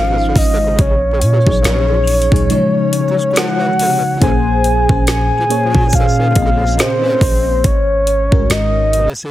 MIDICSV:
0, 0, Header, 1, 5, 480
1, 0, Start_track
1, 0, Tempo, 857143
1, 441, Time_signature, 4, 2, 24, 8
1, 5095, End_track
2, 0, Start_track
2, 0, Title_t, "Soft synth lead"
2, 0, Program_c, 0, 80
2, 0, Note_on_c, 0, 77, 120
2, 213, Note_on_c, 0, 75, 96
2, 221, Note_off_c, 0, 77, 0
2, 452, Note_on_c, 0, 73, 92
2, 461, Note_off_c, 0, 75, 0
2, 1886, Note_off_c, 0, 73, 0
2, 1893, Note_on_c, 0, 78, 120
2, 2344, Note_off_c, 0, 78, 0
2, 2370, Note_on_c, 0, 80, 113
2, 2823, Note_off_c, 0, 80, 0
2, 2850, Note_on_c, 0, 80, 112
2, 3331, Note_on_c, 0, 77, 121
2, 3340, Note_off_c, 0, 80, 0
2, 3812, Note_on_c, 0, 72, 102
2, 3820, Note_off_c, 0, 77, 0
2, 4290, Note_on_c, 0, 73, 101
2, 4299, Note_off_c, 0, 72, 0
2, 4770, Note_on_c, 0, 75, 96
2, 4778, Note_off_c, 0, 73, 0
2, 5095, Note_off_c, 0, 75, 0
2, 5095, End_track
3, 0, Start_track
3, 0, Title_t, "FM electric piano"
3, 0, Program_c, 1, 5
3, 0, Control_c, 1, 64, 127
3, 0, Note_on_c, 1, 44, 69
3, 0, Note_on_c, 1, 56, 61
3, 0, Note_on_c, 1, 61, 66
3, 0, Note_on_c, 1, 63, 62
3, 0, Note_on_c, 1, 65, 61
3, 0, Note_on_c, 1, 72, 85
3, 0, Note_on_c, 1, 75, 72
3, 368, Note_off_c, 1, 44, 0
3, 369, Note_off_c, 1, 56, 0
3, 370, Note_off_c, 1, 61, 0
3, 372, Note_off_c, 1, 63, 0
3, 373, Note_off_c, 1, 65, 0
3, 374, Note_off_c, 1, 75, 0
3, 449, Note_off_c, 1, 72, 0
3, 449, Control_c, 1, 64, 0
3, 556, Control_c, 1, 64, 127
3, 815, Note_on_c, 1, 46, 64
3, 818, Note_on_c, 1, 54, 60
3, 822, Note_on_c, 1, 63, 62
3, 825, Note_on_c, 1, 68, 63
3, 828, Note_on_c, 1, 73, 73
3, 1123, Note_off_c, 1, 46, 0
3, 1125, Note_off_c, 1, 54, 0
3, 1127, Note_off_c, 1, 63, 0
3, 1128, Note_off_c, 1, 68, 0
3, 1130, Note_off_c, 1, 73, 0
3, 1294, Note_on_c, 1, 46, 94
3, 1298, Note_on_c, 1, 54, 80
3, 1301, Note_on_c, 1, 63, 81
3, 1304, Note_on_c, 1, 68, 85
3, 1308, Note_on_c, 1, 73, 101
3, 1395, Note_off_c, 1, 63, 0
3, 1395, Note_on_c, 1, 49, 92
3, 1398, Note_off_c, 1, 46, 0
3, 1398, Note_on_c, 1, 56, 83
3, 1400, Note_off_c, 1, 54, 0
3, 1402, Note_off_c, 1, 73, 0
3, 1402, Note_on_c, 1, 63, 84
3, 1403, Note_off_c, 1, 68, 0
3, 1405, Note_on_c, 1, 53, 83
3, 1407, Control_c, 1, 64, 0
3, 1408, Note_on_c, 1, 73, 98
3, 1520, Control_c, 1, 64, 127
3, 2173, Note_off_c, 1, 49, 0
3, 2175, Note_off_c, 1, 56, 0
3, 2177, Note_off_c, 1, 63, 0
3, 2179, Note_off_c, 1, 53, 0
3, 2180, Note_off_c, 1, 73, 0
3, 2355, Note_on_c, 1, 46, 95
3, 2358, Note_on_c, 1, 58, 85
3, 2362, Note_on_c, 1, 61, 88
3, 2365, Note_on_c, 1, 68, 87
3, 2368, Control_c, 1, 64, 0
3, 2368, Note_on_c, 1, 72, 108
3, 2482, Control_c, 1, 64, 127
3, 2597, Note_off_c, 1, 46, 0
3, 2598, Note_off_c, 1, 58, 0
3, 2600, Note_off_c, 1, 61, 0
3, 2602, Note_off_c, 1, 68, 0
3, 2603, Note_off_c, 1, 72, 0
3, 2734, Note_on_c, 1, 46, 73
3, 2737, Note_on_c, 1, 58, 66
3, 2740, Note_on_c, 1, 61, 65
3, 2743, Note_on_c, 1, 68, 61
3, 2748, Note_on_c, 1, 72, 79
3, 2975, Note_off_c, 1, 46, 0
3, 2977, Note_off_c, 1, 58, 0
3, 2979, Note_off_c, 1, 61, 0
3, 2980, Note_off_c, 1, 68, 0
3, 2982, Note_off_c, 1, 72, 0
3, 3073, Note_on_c, 1, 46, 73
3, 3077, Note_on_c, 1, 58, 73
3, 3080, Note_on_c, 1, 61, 67
3, 3084, Note_on_c, 1, 68, 72
3, 3087, Note_on_c, 1, 73, 88
3, 3408, Note_off_c, 1, 46, 0
3, 3410, Note_off_c, 1, 58, 0
3, 3411, Note_off_c, 1, 61, 0
3, 3413, Note_off_c, 1, 68, 0
3, 3414, Note_off_c, 1, 73, 0
3, 3554, Note_on_c, 1, 46, 69
3, 3558, Note_on_c, 1, 58, 65
3, 3561, Note_on_c, 1, 60, 49
3, 3564, Note_on_c, 1, 68, 63
3, 3568, Note_on_c, 1, 75, 81
3, 3598, Note_on_c, 1, 61, 64
3, 3603, Note_off_c, 1, 60, 0
3, 4207, Note_off_c, 1, 46, 0
3, 4209, Note_off_c, 1, 58, 0
3, 4212, Note_off_c, 1, 68, 0
3, 4214, Note_off_c, 1, 75, 0
3, 4229, Note_off_c, 1, 61, 0
3, 4288, Control_c, 1, 64, 0
3, 4389, Control_c, 1, 64, 127
3, 4654, Note_on_c, 1, 44, 71
3, 4657, Note_on_c, 1, 56, 62
3, 4660, Note_on_c, 1, 61, 62
3, 4663, Note_on_c, 1, 66, 60
3, 4667, Note_on_c, 1, 70, 74
3, 4962, Note_off_c, 1, 44, 0
3, 4964, Note_off_c, 1, 56, 0
3, 4966, Note_off_c, 1, 61, 0
3, 4967, Note_off_c, 1, 66, 0
3, 4969, Note_off_c, 1, 70, 0
3, 5095, End_track
4, 0, Start_track
4, 0, Title_t, "808-style bass"
4, 0, Program_c, 2, 38
4, 0, Note_on_c, 2, 32, 97
4, 182, Note_off_c, 2, 32, 0
4, 199, Note_on_c, 2, 32, 104
4, 430, Note_off_c, 2, 32, 0
4, 441, Note_on_c, 2, 34, 101
4, 681, Note_on_c, 2, 46, 105
4, 689, Note_off_c, 2, 34, 0
4, 813, Note_off_c, 2, 46, 0
4, 821, Note_on_c, 2, 34, 99
4, 917, Note_off_c, 2, 34, 0
4, 921, Note_on_c, 2, 34, 105
4, 1285, Note_off_c, 2, 34, 0
4, 1298, Note_on_c, 2, 37, 101
4, 1396, Note_off_c, 2, 37, 0
4, 2361, Note_on_c, 2, 34, 109
4, 2725, Note_off_c, 2, 34, 0
4, 2740, Note_on_c, 2, 34, 104
4, 2971, Note_off_c, 2, 34, 0
4, 3218, Note_on_c, 2, 46, 98
4, 3546, Note_off_c, 2, 46, 0
4, 3562, Note_on_c, 2, 34, 104
4, 3791, Note_off_c, 2, 34, 0
4, 4039, Note_on_c, 2, 34, 102
4, 4270, Note_off_c, 2, 34, 0
4, 4280, Note_on_c, 2, 32, 110
4, 4644, Note_off_c, 2, 32, 0
4, 4660, Note_on_c, 2, 36, 105
4, 4757, Note_off_c, 2, 36, 0
4, 4760, Note_on_c, 2, 32, 103
4, 5095, Note_off_c, 2, 32, 0
4, 5095, End_track
5, 0, Start_track
5, 0, Title_t, "Drums"
5, 199, Note_on_c, 9, 36, 93
5, 204, Note_on_c, 9, 46, 76
5, 255, Note_off_c, 9, 36, 0
5, 260, Note_off_c, 9, 46, 0
5, 440, Note_on_c, 9, 42, 76
5, 441, Note_on_c, 9, 36, 119
5, 496, Note_off_c, 9, 42, 0
5, 497, Note_off_c, 9, 36, 0
5, 680, Note_on_c, 9, 42, 69
5, 736, Note_off_c, 9, 42, 0
5, 821, Note_on_c, 9, 36, 89
5, 877, Note_off_c, 9, 36, 0
5, 921, Note_on_c, 9, 42, 78
5, 926, Note_on_c, 9, 38, 113
5, 977, Note_off_c, 9, 42, 0
5, 982, Note_off_c, 9, 38, 0
5, 1162, Note_on_c, 9, 42, 52
5, 1164, Note_on_c, 9, 46, 49
5, 1218, Note_off_c, 9, 42, 0
5, 1220, Note_off_c, 9, 46, 0
5, 1242, Note_on_c, 9, 42, 54
5, 1298, Note_off_c, 9, 42, 0
5, 1298, Note_on_c, 9, 36, 90
5, 1321, Note_on_c, 9, 42, 53
5, 1354, Note_off_c, 9, 36, 0
5, 1377, Note_off_c, 9, 42, 0
5, 1400, Note_on_c, 9, 42, 74
5, 1456, Note_off_c, 9, 42, 0
5, 1640, Note_on_c, 9, 42, 79
5, 1696, Note_off_c, 9, 42, 0
5, 1882, Note_on_c, 9, 42, 63
5, 1888, Note_on_c, 9, 38, 115
5, 1938, Note_off_c, 9, 42, 0
5, 1944, Note_off_c, 9, 38, 0
5, 2125, Note_on_c, 9, 46, 74
5, 2181, Note_off_c, 9, 46, 0
5, 2361, Note_on_c, 9, 36, 113
5, 2361, Note_on_c, 9, 42, 74
5, 2417, Note_off_c, 9, 36, 0
5, 2417, Note_off_c, 9, 42, 0
5, 2600, Note_on_c, 9, 42, 64
5, 2656, Note_off_c, 9, 42, 0
5, 2740, Note_on_c, 9, 36, 92
5, 2796, Note_off_c, 9, 36, 0
5, 2840, Note_on_c, 9, 42, 81
5, 2844, Note_on_c, 9, 38, 108
5, 2896, Note_off_c, 9, 42, 0
5, 2900, Note_off_c, 9, 38, 0
5, 3083, Note_on_c, 9, 42, 60
5, 3139, Note_off_c, 9, 42, 0
5, 3218, Note_on_c, 9, 36, 90
5, 3274, Note_off_c, 9, 36, 0
5, 3319, Note_on_c, 9, 42, 77
5, 3321, Note_on_c, 9, 36, 99
5, 3375, Note_off_c, 9, 42, 0
5, 3377, Note_off_c, 9, 36, 0
5, 3559, Note_on_c, 9, 42, 79
5, 3562, Note_on_c, 9, 36, 105
5, 3615, Note_off_c, 9, 42, 0
5, 3618, Note_off_c, 9, 36, 0
5, 3802, Note_on_c, 9, 42, 62
5, 3808, Note_on_c, 9, 38, 110
5, 3858, Note_off_c, 9, 42, 0
5, 3864, Note_off_c, 9, 38, 0
5, 4039, Note_on_c, 9, 36, 97
5, 4044, Note_on_c, 9, 46, 77
5, 4095, Note_off_c, 9, 36, 0
5, 4100, Note_off_c, 9, 46, 0
5, 4280, Note_on_c, 9, 36, 114
5, 4280, Note_on_c, 9, 42, 79
5, 4336, Note_off_c, 9, 36, 0
5, 4336, Note_off_c, 9, 42, 0
5, 4520, Note_on_c, 9, 42, 66
5, 4576, Note_off_c, 9, 42, 0
5, 4660, Note_on_c, 9, 36, 92
5, 4716, Note_off_c, 9, 36, 0
5, 4759, Note_on_c, 9, 42, 81
5, 4764, Note_on_c, 9, 38, 110
5, 4815, Note_off_c, 9, 42, 0
5, 4820, Note_off_c, 9, 38, 0
5, 5002, Note_on_c, 9, 42, 61
5, 5058, Note_off_c, 9, 42, 0
5, 5095, End_track
0, 0, End_of_file